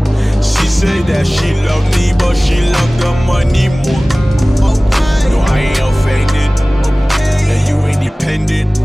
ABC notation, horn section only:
X:1
M:4/4
L:1/16
Q:"Swing 16ths" 1/4=110
K:Dm
V:1 name="Horn section"
z3 [A,CEFA]2 z [A,CEFA] z8 z | z3 [A,CEFA]2 z [A,CEFA] z8 z | [A,CEFA]16- | [A,CEFA]16 |]